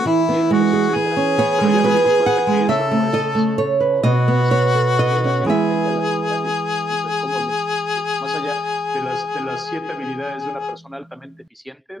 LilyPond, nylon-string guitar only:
\new Staff \with { instrumentName = "Nylon-string guitar" } { \time 12/8 \key e \major \tempo 4. = 41 << { r4. cis''8 b'8 fis''8 e''8 dis''8 cis''8 dis''8 cis''8 dis''8 | e''1~ e''8 r4. | } \\ { e16 b16 gis16 gis'16 b16 cis'16 b16 gis16 b16 gis'16 b16 gis16 cis16 a16 a'16 a16 a'16 b'16 b,16 b16 b'16 a'16 b16 cis'16 | <e gis b>1. | } >> }